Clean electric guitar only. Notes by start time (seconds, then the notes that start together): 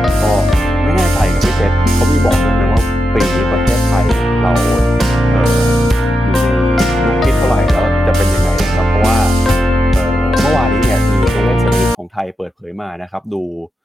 0.08 F3 A#3 D4 A#4
0.53 F3 C4 F4 A4
0.98 C4 F4 A4
1.43 F3 C4 F4 A4
2.32 F3 C4 F4 A4
2.77 C4 F4 A4
3.22 F3 C4 F4 A4
3.65 C4 F4 A4
4.11 A#2 D3 F3 A#3 D4 A#4
4.55 F3 A#3 D4 A#4
5.00 A#2 D3 F3 A#3 D4 A#4
5.90 F3 A#3 D4 A#4
6.35 F3 A#3 D4 A#4
6.80 A#2 D3 F3 A#3 D4 A#4
7.25 F3 A#3 D4 A#4
7.70 F3 C4 F4 A4
8.15 C4 F4 A4
8.59 F3 C4 F4 A4
9.48 F3 C4 F4 A4
9.93 C4 F4 A4
10.38 F3 C4 F4 A4
10.82 C4 F4 A4
11.27 A#2 D3 F3 A#3 D4 A#4
11.72 F3 A#3 D4 A#4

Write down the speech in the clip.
ก็ไม่แน่ใจครับพี่เจษเขามีบอกด้วยไหมว่าปีนี้ประเทศไทยเนี่ยเราเอ่ออยู่ในยุคที่เท่าไหร่แล้วจะเป็นยังไงนะครับ เพราะว่าเอ่อเมื่อวานนี้เนี่ยมีตัวเลขเศรษฐกิจของไทยเปิดเผยมานะครับ ดู